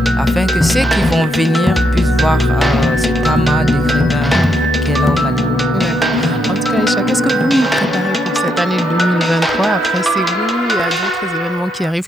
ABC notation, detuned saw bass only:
X:1
M:4/4
L:1/16
Q:"Swing 16ths" 1/4=141
K:Bm
V:1 name="Detuned saw bass" clef=bass
B,,,8- B,,,2 z6 | B,,,8- B,,,2 z A,,,3 B,,,2 | B,,,8 F,,2 D,,6 | B,,,8- B,,,2 z A,,,3 B,,,2 |
B,,,8- B,,,2 z6 | B,,,8- B,,,2 z A,,,3 B,,,2 | B,,,8 z8 |]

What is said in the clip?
afin que ceux qui vont venir puissent voir euh, ce tamas d'écrivains mhm. qui est là au Mali. D'accord. Mhm. En tout cas, Aïcha, qu'est-ce que vous nous préparez pour cette année 2023 Après Ségou, il y a d'autres événements qui arrivent?